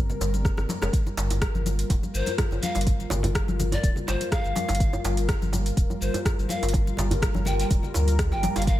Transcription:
Already playing: sub bass G1, analog synth pad G3 C4 A#4
0.10 low conga, shaker
0.21 sub bass G1, djembe slap, djembe tone, shaker
0.34 muted conga, high conga, shaker
0.45 kick, cross-stick, shaker
0.57 sub bass G1, cross-stick, muted conga, djembe tone, shaker
0.69 djembe slap, high conga, shaker
0.82 sub bass F1, cross-stick, muted conga, djembe slap, djembe tone, shaker
0.93 analog synth pad G3 F4 A#4, kick, closed hi-hat, shaker
1.07 muted conga, djembe tone, shaker
1.17 sub bass G1, closed hi-hat, djembe slap, shaker
1.30 closed hi-hat, djembe tone, shaker
1.42 kick, cross-stick, closed hi-hat, muted conga, shaker
1.54 sub bass G1, high conga, shaker
1.66 closed hi-hat, muted conga, high conga, djembe tone, shaker
1.79 closed hi-hat, shaker
1.90 sub bass D1, kick, closed hi-hat, muted conga, djembe tone, shaker
2.03 high conga, shaker
2.14 sub bass G1, pan flute C5, shaker
2.26 closed hi-hat, muted conga, djembe tone, shaker
2.38 kick, cross-stick, closed hi-hat, djembe bass, shaker
2.51 sub bass G1, muted conga, djembe tone, shaker
2.63 pan flute F5, closed hi-hat, high conga, shaker
2.75 sub bass G1, closed hi-hat, djembe slap, muted conga, shaker
2.81 closed hi-hat
2.87 kick, closed hi-hat, djembe tone, shaker
3.00 muted conga, shaker
3.10 sub bass G1, closed hi-hat, djembe slap, djembe tone, low conga, shaker
3.23 closed hi-hat, low conga, djembe bass, shaker
3.35 kick, cross-stick, closed hi-hat, muted conga, shaker
3.48 sub bass G1, djembe tone, high conga, shaker
3.59 closed hi-hat, muted conga, high conga, low conga, shaker
3.72 pan flute D5, closed hi-hat, djembe tone, shaker
3.83 sub bass D1, kick, closed hi-hat, shaker
3.96 low conga, shaker
4.08 sub bass G1, pan flute C5, djembe slap, djembe tone, shaker
4.21 closed hi-hat, muted conga, shaker
4.32 pan flute F5, kick, cross-stick, closed hi-hat, djembe tone, shaker
4.44 sub bass G1, muted conga, shaker
4.56 closed hi-hat, djembe slap, high conga, shaker
4.68 sub bass G1, closed hi-hat, djembe slap, muted conga, djembe tone, shaker
4.75 closed hi-hat
4.80 kick, closed hi-hat, shaker
4.93 muted conga, djembe tone, shaker
5.04 sub bass G1, closed hi-hat, djembe slap, shaker
5.17 closed hi-hat, shaker
5.28 kick, cross-stick, closed hi-hat, muted conga, djembe tone, shaker
5.42 sub bass G1, high conga, shaker
5.53 closed hi-hat, muted conga, djembe tone, high conga, shaker
5.66 closed hi-hat, shaker
5.77 sub bass D1, kick, closed hi-hat, muted conga, shaker
5.90 djembe tone, high conga, shaker
6.01 sub bass G1, pan flute C5, shaker
6.14 closed hi-hat, muted conga, djembe tone, shaker
6.25 kick, cross-stick, closed hi-hat, djembe bass, shaker
6.38 sub bass G1, muted conga, shaker
6.49 pan flute F5, closed hi-hat, high conga, djembe tone, shaker
6.62 sub bass G1, closed hi-hat, muted conga, djembe slap, shaker
6.69 closed hi-hat
6.73 kick, closed hi-hat, djembe tone, shaker
6.87 muted conga, shaker
6.97 sub bass G1, closed hi-hat, djembe slap, low conga, shaker
7.11 closed hi-hat, djembe tone, djembe bass, low conga, shaker
7.22 kick, cross-stick, closed hi-hat, muted conga, shaker
7.34 sub bass G1, high conga, djembe tone, shaker
7.45 pan flute G5, closed hi-hat, muted conga, high conga, low conga, shaker
7.59 pan flute G5, closed hi-hat, shaker
7.70 sub bass D1, kick, closed hi-hat, muted conga, djembe tone, shaker
7.83 low conga, shaker
7.94 sub bass D2, closed hi-hat, djembe slap, djembe tone, shaker
8.07 closed hi-hat, muted conga, shaker
8.19 kick, cross-stick, closed hi-hat, shaker
8.32 sub bass G1, pan flute G5, muted conga, djembe tone, shaker
8.43 closed hi-hat, djembe slap, high conga, shaker
8.56 sub bass G1, pan flute F5, closed hi-hat, djembe slap, muted conga, djembe tone, shaker
8.62 closed hi-hat
8.67 analog synth pad C4, pan flute F5, kick, closed hi-hat, shaker

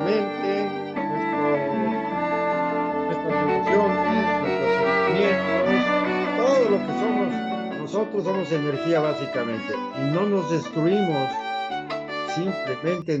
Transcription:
Already playing: grand piano G1 G2 A#3, cello D4, viola A#4, violin G5
0.00 grand piano D4 G4
0.18 grand piano G1 G2, viola A4
0.37 grand piano A#3 D4 G4
0.56 grand piano G1 G2, viola G4
0.76 grand piano A#3 D4 G4
0.95 grand piano G1 G2, cello C#4, viola E4, violin A5
1.14 grand piano A3 E4 A4, cello E4
1.33 grand piano G1 G2, cello D4
1.53 grand piano A3 E4 A4, cello C#4
1.72 grand piano G1 G2, cello A3
1.91 grand piano A3 E4 A4, cello C#4
2.12 grand piano F1 F2, cello D4
2.32 grand piano A3 D4 A4
2.51 grand piano F1 F2, viola F4
2.71 grand piano A3 D4 A4
2.91 grand piano F1 F2, viola A4
3.10 grand piano A3 D4 A4
3.28 grand piano F#1 F#2, cello D4, violin A5
3.47 grand piano A3 D4 A4, cello F#4
3.66 grand piano F#1 F#2, cello E4, viola A4
3.86 grand piano A3 D4 A4, cello D4
4.07 grand piano F#1 F#2, cello A3, viola D5
4.27 grand piano A3 D4 A4, cello D4
4.45 grand piano F#1 F#2, cello F#4, viola A#4, violin E5
4.65 grand piano F#3 E4 A#4, cello A#4
4.86 grand piano F#1 F#2, cello G4
5.06 grand piano F#3 E4 A#4, cello F#4
5.24 grand piano F#1 F#2, cello C#4, viola C#5
5.45 grand piano F#3 E4 A#4, cello E4
5.64 grand piano B1 B2, cello B3, violin D5, viola D5
5.85 grand piano F#3 D4 B4, cello D4
6.05 grand piano B1 B2, viola D4, cello F#4, violin D5
6.25 grand piano F#3 D4 B4, cello D4
6.46 grand piano G1 G2, cello C#4, viola E4, violin E5
6.67 grand piano G3 E4 B4, cello B3
6.88 grand piano A1 A2, cello B3, viola F#4, violin F#5
7.09 grand piano F#3 F#4 D5
7.29 grand piano A1 A2, cello A3, viola D4, violin F#5
7.50 grand piano F#3 F#4 D5, viola F#4
7.71 grand piano A1 A2, viola E4, violin C#5
7.92 grand piano A3 E4 C#5, viola D4
8.13 grand piano D2
8.24 viola B3, cello B3, violin B4
8.33 grand piano A3, viola C#4, cello C#4, violin C#5
8.53 viola D4, cello D4, grand piano F#4, violin D5
8.74 viola E4, cello E4, grand piano D5, violin E5
8.94 cello F#4, viola F#4, grand piano A4, violin F#5
9.04 viola E4, cello E4, violin E5
9.14 grand piano D5
9.34 grand piano G2, viola D4, cello D4, violin D5
9.53 grand piano B3, viola C#4, cello C#4, violin C#5
9.73 viola B3, cello B3, grand piano G4, violin B4
9.93 viola E4, cello E4, grand piano D5, violin E5
10.12 viola D4, cello D4, grand piano B4, violin D5
10.33 viola B3, cello B3, violin B4, grand piano D5
10.53 grand piano A2
10.62 cello D4, violin D5
10.73 grand piano A3, cello E4, violin E5
10.91 viola C#4, cello F#4, grand piano G4, violin F#5
11.11 cello G4, grand piano C#5, violin G5
11.30 viola C#4, grand piano A4, cello A4, violin A5
11.40 cello G4, violin G5
11.50 grand piano C#5
11.69 grand piano D2, cello F#4, violin F#5
11.88 grand piano A3, cello E4, violin E5
12.08 viola D4, cello D4, grand piano F#4, violin D5
12.28 cello G4, grand piano D5, violin G5
12.47 viola D4, cello E4, grand piano A4, violin E5
12.66 cello D4, grand piano D5, violin D5
12.85 grand piano F#2, cello D5, violin D6

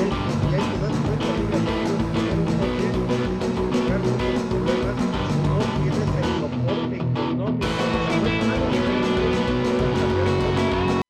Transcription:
Already playing: overdriven electric guitar F#3
0.11 picked electric bass B1, distorted electric guitar G2 D3 G3, kick, open hi-hat
0.27 picked electric bass B1, distorted electric guitar G2 D3, snare
0.43 picked electric bass B1, distorted electric guitar G2 D3, kick, open hi-hat
0.58 picked electric bass B1, distorted electric guitar G2 D3 G3, snare
0.75 picked electric bass B1, distorted electric guitar G2 D3, kick, open hi-hat
0.90 picked electric bass B1, distorted electric guitar G2 D3, snare
1.06 picked electric bass G#1, distorted electric guitar G2 D3, kick, open hi-hat
1.20 picked electric bass A1, distorted electric guitar A2 E3 A3, snare
1.36 picked electric bass A1, distorted electric guitar A2 E3, kick, open hi-hat
1.51 picked electric bass A1, distorted electric guitar A2 E3, snare
1.67 picked electric bass A1, distorted electric guitar A2 E3 A3, kick, open hi-hat
1.82 picked electric bass A1, distorted electric guitar A2 E3, snare
1.98 picked electric bass A1, distorted electric guitar A2 E3, kick, open hi-hat
2.12 picked electric bass A1, distorted electric guitar A2 E3 A3
2.17 snare
2.31 picked electric bass A1, distorted electric guitar A2 E3, kick, open hi-hat
2.45 picked electric bass C#2, distorted electric guitar A2 E3, snare
2.61 picked electric bass B1, distorted electric guitar B2 F#3 B3, kick, open hi-hat
2.76 picked electric bass B1, distorted electric guitar B2 F#3, snare
2.91 picked electric bass B1, distorted electric guitar B2 F#3, kick, open hi-hat
3.07 picked electric bass B1, distorted electric guitar B2 F#3 B3, snare
3.23 picked electric bass B1, distorted electric guitar B2 F#3, kick, open hi-hat
3.40 picked electric bass B1, distorted electric guitar B2 F#3, snare
3.55 picked electric bass B1, distorted electric guitar B2 F#3, kick, open hi-hat
3.71 picked electric bass B1, distorted electric guitar B2 F#3 B3, snare
3.87 picked electric bass B1, distorted electric guitar B2 F#3, kick, open hi-hat
4.03 picked electric bass B1, distorted electric guitar B2 F#3, snare
4.18 picked electric bass B1, distorted electric guitar B2 F#3 B3, kick, open hi-hat
4.33 picked electric bass B1, distorted electric guitar B2 F#3, snare
4.50 picked electric bass B1, distorted electric guitar B2 F#3, kick, open hi-hat
4.66 picked electric bass B1, distorted electric guitar B2 F#3 B3, snare
4.82 picked electric bass B1, distorted electric guitar B2 F#3, kick, open hi-hat
4.97 picked electric bass B1, distorted electric guitar B2 F#3, snare
5.12 picked electric bass B1, distorted electric guitar G2 D3 G3, kick, open hi-hat
5.28 picked electric bass B1, distorted electric guitar G2 D3, snare
5.44 picked electric bass B1, distorted electric guitar G2 D3, kick, open hi-hat
5.59 picked electric bass B1, distorted electric guitar G2 D3 G3, snare
5.75 picked electric bass B1, distorted electric guitar G2 D3, kick, open hi-hat
5.91 picked electric bass B1, distorted electric guitar G2 D3, snare
6.07 picked electric bass B1, distorted electric guitar G2 D3, kick, open hi-hat
6.22 picked electric bass E1, distorted electric guitar E2 B2 E3, snare
6.37 distorted electric guitar E2 B2
6.53 distorted electric guitar E2 B2
6.68 distorted electric guitar E2 B2 E3
6.84 distorted electric guitar E2 B2
6.99 distorted electric guitar E2 B2
7.15 distorted electric guitar E2 B2 E3
7.31 distorted electric guitar E2 B2
7.46 distorted electric guitar E2 B2
7.61 picked electric bass A1, distorted electric guitar A2 E3, kick, crash
7.66 distorted electric guitar A3
7.77 picked electric bass A1, lead electric guitar F#4 F#5, snare
7.94 picked electric bass A1, kick, crash
8.08 distorted electric guitar A2 E3 A3, lead electric guitar E4 E5, snare
8.24 picked electric bass A1, overdriven electric guitar A2 E3 A3, lead electric guitar E4 E5, kick, crash
8.40 picked electric bass A1, snare
8.56 picked electric bass E2, kick, crash
8.69 picked electric bass B1, distorted electric guitar B2 F#3, lead electric guitar C#4 C#5, snare
8.73 distorted electric guitar B3
8.79 kick
8.86 picked electric bass B1, lead electric guitar D4 D5, kick, crash
9.02 picked electric bass B1, snare
9.15 picked electric bass E2, distorted electric guitar B2 F#3 B3, kick, crash
9.20 lead electric guitar B3 B4
9.31 picked electric bass B1, overdriven electric guitar B2 F#3 B3, snare
9.47 picked electric bass B1, kick, crash
9.63 picked electric bass B1, snare
9.79 picked electric bass F#1, kick, crash
9.93 picked electric bass F#1, distorted electric guitar F#2 C#3 F#3, snare
10.02 kick
10.10 picked electric bass F#1, kick, crash
10.25 picked electric bass F#1, lead electric guitar F#4 F#5, snare
10.39 picked electric bass F#1, distorted electric guitar F#2 C#3, kick, crash
10.43 distorted electric guitar F#3
10.55 overdriven electric guitar F#2 C#3 F#3, lead electric guitar E5, snare
10.59 lead electric guitar E4
10.71 picked electric bass F#1, lead electric guitar F#4 F#5, kick, crash
10.87 picked electric bass F#1, snare

